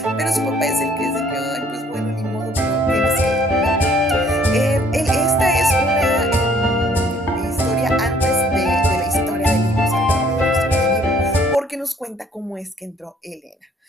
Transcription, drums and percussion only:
2.55 bombo low medium
2.55 shaker medium
2.88 bombo low soft
3.03 bombo low medium
3.18 bombo low medium
3.18 shaker medium
3.50 bombo low soft
3.65 bombo low soft
3.81 bombo low medium
3.81 shaker medium
4.13 bombo low medium
4.29 bombo low medium
4.44 bombo low medium
4.44 shaker medium
4.77 bombo low medium
4.93 bombo low soft
5.07 bombo low medium
5.07 shaker medium
5.39 bombo low medium
5.54 bombo low medium
5.70 bombo low medium
5.70 shaker medium
6.02 bombo low medium
6.18 bombo low medium
6.33 bombo low medium
6.33 shaker medium
6.65 bombo low medium
6.81 bombo low medium
6.96 bombo low medium
6.96 shaker medium
7.28 bombo rim soft
7.28 bombo low soft
7.43 bombo low soft
7.58 bombo low medium
7.58 shaker medium
7.90 bombo low medium
8.05 bombo low medium
8.21 bombo low medium
8.21 shaker loud
8.53 bombo low soft
8.68 bombo low medium
8.84 bombo low medium
8.84 shaker medium
9.15 bombo low medium
9.45 bombo low medium
9.45 shaker medium
9.77 bombo low medium
10.09 bombo low medium
10.09 shaker loud
10.40 bombo low medium
10.56 bombo low medium
10.71 bombo low medium
10.71 shaker medium
11.03 bombo low medium
11.19 bombo low medium
11.34 bombo low medium
11.34 shaker medium

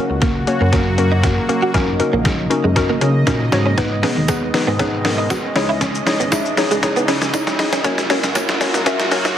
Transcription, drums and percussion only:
0.22 kick loud
0.22 snare medium
0.22 closed hi-hat medium
0.47 closed hi-hat medium
0.73 kick loud
0.73 snare medium
0.73 closed hi-hat medium
0.98 closed hi-hat medium
1.23 kick loud
1.23 snare medium
1.23 closed hi-hat medium
1.49 closed hi-hat medium
1.74 kick loud
1.74 snare medium
1.74 closed hi-hat medium
2.00 closed hi-hat medium
2.25 kick loud
2.25 snare medium
2.25 closed hi-hat medium
2.51 closed hi-hat medium
2.76 kick loud
2.76 snare medium
2.76 closed hi-hat medium
3.01 closed hi-hat medium
3.27 kick loud
3.27 snare medium
3.27 closed hi-hat medium
3.52 snare medium
3.52 closed hi-hat medium
3.78 kick loud
3.78 snare medium
3.78 closed hi-hat medium
4.03 snare medium
4.03 open hi-hat medium
4.28 kick loud
4.28 snare medium
4.28 closed hi-hat medium
4.28 tambourine medium
4.54 snare medium
4.54 open hi-hat medium
4.79 kick loud
4.79 snare medium
4.79 closed hi-hat medium
5.05 snare medium
5.05 open hi-hat medium
5.30 kick loud
5.30 snare medium
5.30 closed hi-hat medium
5.30 tambourine medium
5.56 snare medium
5.56 open hi-hat medium
5.81 kick loud
5.81 snare medium
5.81 closed hi-hat medium
5.81 shaker medium
5.95 shaker medium
6.07 snare loud
6.07 open hi-hat medium
6.07 shaker medium
6.20 shaker medium
6.32 kick loud
6.32 snare loud
6.32 closed hi-hat medium
6.32 tambourine medium
6.32 shaker medium
6.45 shaker medium
6.57 snare loud
6.57 open hi-hat medium
6.57 shaker medium
6.71 shaker medium
6.83 kick loud
6.83 snare loud
6.83 closed hi-hat medium
6.83 shaker medium
6.96 shaker medium
7.08 snare loud
7.08 open hi-hat medium
7.08 shaker medium
7.21 snare loud
7.21 shaker medium
7.34 kick loud
7.34 snare loud
7.34 closed hi-hat medium
7.34 tambourine medium
7.34 shaker medium
7.47 snare loud
7.47 shaker medium
7.59 snare loud
7.59 open hi-hat medium
7.59 shaker medium
7.72 snare loud
7.72 shaker medium
7.84 kick loud
7.84 snare loud
7.84 closed hi-hat medium
7.84 shaker medium
7.98 snare loud
7.98 shaker medium
8.10 snare loud
8.10 open hi-hat medium
8.10 shaker medium
8.23 snare loud
8.23 shaker medium
8.35 kick loud
8.35 snare loud
8.35 closed hi-hat medium
8.35 tambourine medium
8.35 shaker medium
8.49 snare loud
8.49 shaker medium
8.61 snare loud
8.61 open hi-hat medium
8.61 shaker medium
8.74 snare loud
8.74 shaker medium
8.86 kick loud
8.86 snare loud
8.86 closed hi-hat medium
8.86 shaker medium
8.99 snare loud
8.99 shaker medium
9.11 snare loud
9.11 open hi-hat medium
9.11 shaker medium
9.25 snare loud
9.25 shaker medium

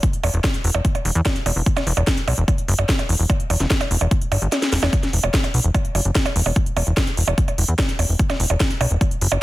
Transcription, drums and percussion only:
0.03 kick loud
0.03 closed hi-hat medium
0.13 closed hi-hat soft
0.23 open hi-hat loud
0.23 percussion blips medium
0.34 closed hi-hat soft
0.44 kick loud
0.44 snare loud
0.44 closed hi-hat medium
0.44 percussion blips soft
0.54 closed hi-hat soft
0.64 open hi-hat loud
0.75 percussion blips medium
0.85 kick loud
0.85 closed hi-hat loud
0.95 closed hi-hat soft
0.95 percussion blips soft
1.05 open hi-hat loud
1.15 closed hi-hat soft
1.26 kick loud
1.26 snare loud
1.26 closed hi-hat medium
1.26 percussion blips medium
1.36 closed hi-hat soft
1.46 open hi-hat loud
1.46 percussion blips soft
1.66 kick loud
1.66 closed hi-hat loud
1.77 snare soft
1.77 closed hi-hat soft
1.77 percussion blips medium
1.87 open hi-hat loud
1.97 closed hi-hat soft
1.97 percussion blips soft
2.07 kick loud
2.07 snare loud
2.07 closed hi-hat medium
2.17 closed hi-hat soft
2.28 open hi-hat loud
2.28 percussion blips medium
2.38 closed hi-hat soft
2.48 kick loud
2.48 closed hi-hat loud
2.48 percussion blips soft
2.58 closed hi-hat soft
2.68 open hi-hat loud
2.79 closed hi-hat soft
2.79 percussion blips medium
2.89 kick loud
2.89 snare loud
2.89 closed hi-hat medium
2.99 closed hi-hat soft
2.99 percussion blips soft
3.09 open hi-hat loud
3.30 kick loud
3.30 closed hi-hat loud
3.30 percussion blips medium
3.40 closed hi-hat soft
3.50 open hi-hat loud
3.50 percussion blips soft
3.60 snare soft
3.60 closed hi-hat soft
3.70 kick loud
3.70 snare loud
3.70 closed hi-hat loud
3.81 closed hi-hat soft
3.81 percussion blips medium
3.91 open hi-hat loud
4.01 closed hi-hat soft
4.01 percussion blips soft
4.11 kick loud
4.11 closed hi-hat loud
4.21 closed hi-hat soft
4.32 open hi-hat loud
4.32 percussion blips medium
4.42 closed hi-hat soft
4.52 snare medium
4.52 closed hi-hat loud
4.52 percussion blips soft
4.62 snare medium
4.62 closed hi-hat soft
4.72 snare medium
4.72 open hi-hat loud
4.83 snare medium
4.83 closed hi-hat soft
4.83 percussion blips medium
4.93 kick loud
4.93 closed hi-hat loud
4.93 percussion blips soft
5.03 snare soft
5.03 closed hi-hat soft
5.13 open hi-hat loud
5.24 closed hi-hat soft
5.24 percussion blips medium
5.34 kick loud
5.34 snare loud
5.34 closed hi-hat loud
5.44 closed hi-hat soft
5.44 percussion blips soft
5.54 open hi-hat loud
5.64 closed hi-hat soft
5.75 kick loud
5.75 closed hi-hat loud
5.75 percussion blips medium
5.85 closed hi-hat soft
5.95 open hi-hat loud
5.95 percussion blips soft
6.05 closed hi-hat soft
6.15 kick loud
6.15 snare loud
6.15 closed hi-hat loud
6.26 closed hi-hat soft
6.26 percussion blips medium
6.36 open hi-hat loud
6.46 percussion blips soft
6.56 kick loud
6.56 closed hi-hat medium
6.66 closed hi-hat soft
6.77 open hi-hat loud
6.77 percussion blips medium
6.87 closed hi-hat soft
6.97 kick loud
6.97 snare loud
6.97 closed hi-hat medium
6.97 percussion blips soft
7.07 closed hi-hat soft
7.17 open hi-hat loud
7.28 percussion blips medium
7.38 kick loud
7.38 closed hi-hat loud
7.48 closed hi-hat soft
7.48 percussion blips soft
7.58 open hi-hat loud
7.68 closed hi-hat soft
7.79 kick loud
7.79 snare loud
7.79 closed hi-hat medium
7.79 percussion blips medium
7.89 closed hi-hat soft
7.99 open hi-hat loud
7.99 percussion blips soft
8.19 kick loud
8.19 closed hi-hat medium
8.30 snare soft
8.30 closed hi-hat soft
8.30 percussion blips medium
8.40 open hi-hat loud
8.50 percussion blips soft
8.60 kick loud
8.60 snare loud
8.60 closed hi-hat medium
8.70 closed hi-hat soft
8.81 open hi-hat loud
8.81 percussion blips medium
8.91 closed hi-hat soft
9.01 kick loud
9.01 closed hi-hat medium
9.01 percussion blips soft
9.11 closed hi-hat soft
9.21 open hi-hat loud
9.32 percussion blips medium

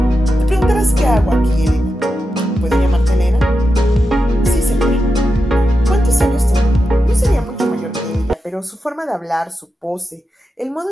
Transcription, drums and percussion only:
0.27 cabasa medium
0.62 kick loud
0.97 cross-stick medium
0.97 cabasa medium
1.17 kick loud
1.66 kick loud
1.66 cabasa medium
2.02 cabasa soft
2.36 cross-stick medium
2.36 cabasa medium
2.57 kick medium
3.06 cabasa medium
3.41 kick loud
3.76 cross-stick medium
3.76 cabasa medium
3.96 kick loud
4.46 kick loud
4.46 cabasa medium
4.81 cabasa soft
5.15 cross-stick medium
5.15 cabasa medium
5.36 kick medium
5.86 cabasa medium
6.20 kick loud
6.55 cross-stick medium
6.55 cabasa medium
6.75 kick loud
7.24 kick loud
7.24 cabasa medium
7.60 cabasa soft
7.94 cross-stick medium
7.94 cabasa medium
8.15 kick medium

